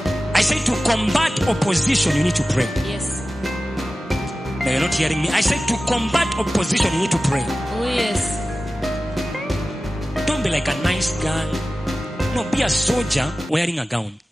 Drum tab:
SD |o--oo-o-o-oooo-o|o--oo-o-o-oooo-o|o--oo-o-o-oooo-o|o--oo-o-o-oooo-o|
BD |o-------o-------|o-------o-------|o-------o-------|o-------o-------|

SD |o--oo-o-o-oooo-o|
BD |o-------o-------|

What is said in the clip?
I said to combat opposition, you need to pray. Yes. Now you're not hearing me. I said to combat opposition, you need to pray. Oh, yes. Don't be like a nice girl. No, be a soldier wearing a gown.